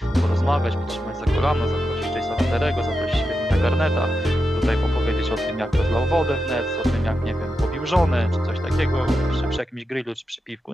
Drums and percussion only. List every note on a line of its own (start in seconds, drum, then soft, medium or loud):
0.15 snare medium
0.15 closed hi-hat medium
0.90 closed hi-hat medium
1.27 kick medium
1.27 closed hi-hat medium
2.02 closed hi-hat soft
2.39 snare loud
2.39 closed hi-hat medium
3.14 kick medium
3.14 snare soft
3.14 closed hi-hat soft
3.51 kick medium
3.51 closed hi-hat medium
4.25 closed hi-hat soft
4.62 snare medium
4.62 closed hi-hat medium
5.37 closed hi-hat medium
5.73 kick medium
5.73 closed hi-hat medium
6.48 closed hi-hat soft
6.84 snare medium
6.84 closed hi-hat medium
7.59 kick medium
7.59 closed hi-hat soft
7.96 kick medium
7.96 closed hi-hat medium
8.71 closed hi-hat medium
9.08 snare medium
9.08 closed hi-hat medium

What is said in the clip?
porozmawiać, podtrzymać za kolano, zaprosić Jasona Terego, zaprosić Kevina Garneta, tutaj opowiedzieć o tym, jak rozlał wodę w Nets, o tym, jak, nie wiem, pobił żonę, czy coś takiego przy, przy jakimś grillu, czy przy piwku.